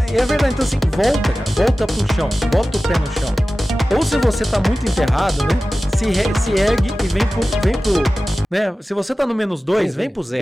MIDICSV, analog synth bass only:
0, 0, Header, 1, 2, 480
1, 0, Start_track
1, 0, Tempo, 425532
1, 1888, Time_signature, 4, 2, 24, 8
1, 9530, End_track
2, 0, Start_track
2, 0, Title_t, "Analog synth bass"
2, 0, Program_c, 0, 38
2, 88, Note_on_c, 0, 31, 82
2, 163, Note_off_c, 0, 31, 0
2, 208, Note_on_c, 0, 31, 98
2, 283, Note_off_c, 0, 31, 0
2, 328, Note_on_c, 0, 31, 96
2, 403, Note_off_c, 0, 31, 0
2, 568, Note_on_c, 0, 31, 87
2, 643, Note_off_c, 0, 31, 0
2, 688, Note_on_c, 0, 31, 101
2, 763, Note_off_c, 0, 31, 0
2, 808, Note_on_c, 0, 31, 95
2, 883, Note_off_c, 0, 31, 0
2, 1048, Note_on_c, 0, 29, 96
2, 1123, Note_off_c, 0, 29, 0
2, 1168, Note_on_c, 0, 31, 100
2, 1244, Note_off_c, 0, 31, 0
2, 1289, Note_on_c, 0, 31, 98
2, 1364, Note_off_c, 0, 31, 0
2, 1528, Note_on_c, 0, 32, 92
2, 1604, Note_off_c, 0, 32, 0
2, 1649, Note_on_c, 0, 32, 107
2, 1724, Note_off_c, 0, 32, 0
2, 1768, Note_on_c, 0, 32, 94
2, 1844, Note_off_c, 0, 32, 0
2, 2008, Note_on_c, 0, 32, 82
2, 2084, Note_off_c, 0, 32, 0
2, 2128, Note_on_c, 0, 32, 95
2, 2204, Note_off_c, 0, 32, 0
2, 2248, Note_on_c, 0, 32, 96
2, 2324, Note_off_c, 0, 32, 0
2, 2488, Note_on_c, 0, 32, 85
2, 2563, Note_off_c, 0, 32, 0
2, 2608, Note_on_c, 0, 32, 98
2, 2684, Note_off_c, 0, 32, 0
2, 2728, Note_on_c, 0, 32, 90
2, 2804, Note_off_c, 0, 32, 0
2, 2968, Note_on_c, 0, 34, 89
2, 3044, Note_off_c, 0, 34, 0
2, 3089, Note_on_c, 0, 32, 94
2, 3164, Note_off_c, 0, 32, 0
2, 3208, Note_on_c, 0, 32, 94
2, 3283, Note_off_c, 0, 32, 0
2, 3448, Note_on_c, 0, 32, 85
2, 3524, Note_off_c, 0, 32, 0
2, 3568, Note_on_c, 0, 32, 103
2, 3644, Note_off_c, 0, 32, 0
2, 3689, Note_on_c, 0, 32, 92
2, 3764, Note_off_c, 0, 32, 0
2, 3928, Note_on_c, 0, 32, 88
2, 4004, Note_off_c, 0, 32, 0
2, 4049, Note_on_c, 0, 32, 97
2, 4124, Note_off_c, 0, 32, 0
2, 4169, Note_on_c, 0, 32, 95
2, 4244, Note_off_c, 0, 32, 0
2, 4409, Note_on_c, 0, 32, 90
2, 4484, Note_off_c, 0, 32, 0
2, 4529, Note_on_c, 0, 32, 100
2, 4604, Note_off_c, 0, 32, 0
2, 4649, Note_on_c, 0, 32, 89
2, 4724, Note_off_c, 0, 32, 0
2, 4888, Note_on_c, 0, 27, 93
2, 4964, Note_off_c, 0, 27, 0
2, 5008, Note_on_c, 0, 32, 100
2, 5083, Note_off_c, 0, 32, 0
2, 5128, Note_on_c, 0, 32, 93
2, 5204, Note_off_c, 0, 32, 0
2, 5368, Note_on_c, 0, 34, 86
2, 5444, Note_off_c, 0, 34, 0
2, 5489, Note_on_c, 0, 34, 102
2, 5564, Note_off_c, 0, 34, 0
2, 5608, Note_on_c, 0, 34, 92
2, 5684, Note_off_c, 0, 34, 0
2, 5849, Note_on_c, 0, 31, 85
2, 5924, Note_off_c, 0, 31, 0
2, 5968, Note_on_c, 0, 31, 94
2, 6044, Note_off_c, 0, 31, 0
2, 6089, Note_on_c, 0, 31, 93
2, 6164, Note_off_c, 0, 31, 0
2, 6329, Note_on_c, 0, 31, 84
2, 6404, Note_off_c, 0, 31, 0
2, 6449, Note_on_c, 0, 31, 102
2, 6524, Note_off_c, 0, 31, 0
2, 6569, Note_on_c, 0, 31, 90
2, 6644, Note_off_c, 0, 31, 0
2, 6809, Note_on_c, 0, 32, 88
2, 6884, Note_off_c, 0, 32, 0
2, 6929, Note_on_c, 0, 31, 98
2, 7004, Note_off_c, 0, 31, 0
2, 7049, Note_on_c, 0, 31, 93
2, 7124, Note_off_c, 0, 31, 0
2, 7288, Note_on_c, 0, 31, 86
2, 7364, Note_off_c, 0, 31, 0
2, 7408, Note_on_c, 0, 31, 104
2, 7483, Note_off_c, 0, 31, 0
2, 7528, Note_on_c, 0, 31, 90
2, 7604, Note_off_c, 0, 31, 0
2, 7768, Note_on_c, 0, 31, 84
2, 7844, Note_off_c, 0, 31, 0
2, 7888, Note_on_c, 0, 31, 97
2, 7964, Note_off_c, 0, 31, 0
2, 8009, Note_on_c, 0, 31, 94
2, 8084, Note_off_c, 0, 31, 0
2, 8248, Note_on_c, 0, 31, 88
2, 8324, Note_off_c, 0, 31, 0
2, 8368, Note_on_c, 0, 31, 103
2, 8444, Note_off_c, 0, 31, 0
2, 8488, Note_on_c, 0, 31, 90
2, 8563, Note_off_c, 0, 31, 0
2, 8728, Note_on_c, 0, 29, 92
2, 8803, Note_off_c, 0, 29, 0
2, 8848, Note_on_c, 0, 31, 96
2, 8923, Note_off_c, 0, 31, 0
2, 8968, Note_on_c, 0, 31, 94
2, 9043, Note_off_c, 0, 31, 0
2, 9208, Note_on_c, 0, 32, 89
2, 9283, Note_off_c, 0, 32, 0
2, 9328, Note_on_c, 0, 32, 108
2, 9403, Note_off_c, 0, 32, 0
2, 9448, Note_on_c, 0, 32, 88
2, 9523, Note_off_c, 0, 32, 0
2, 9530, End_track
0, 0, End_of_file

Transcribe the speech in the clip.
É, é verdade, então assim, volta, cara, volta pro chão, bota o pé no chão. Ou se você tá muito enterrado, né, se, re- se ergue e vem pro, vem pro, né, se você tá no menos dois, vem pro zero.